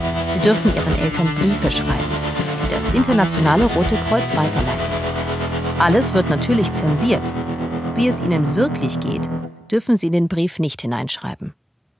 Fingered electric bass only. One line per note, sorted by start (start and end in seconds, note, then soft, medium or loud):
0.00 0.37 E2 medium
0.45 0.66 E3 medium
0.80 0.91 E2 medium
0.92 1.03 D2 medium
1.17 1.39 D3 medium
1.42 1.63 D2 medium
1.78 2.32 D2 medium
2.39 2.61 D3 medium
2.75 2.86 D2 medium
2.88 2.99 E2 medium
3.13 3.34 E3 medium
3.37 3.58 E2 medium
3.74 4.06 E2 medium
4.10 4.32 B2 medium
4.34 4.56 G#2 medium
4.59 9.37 E1 medium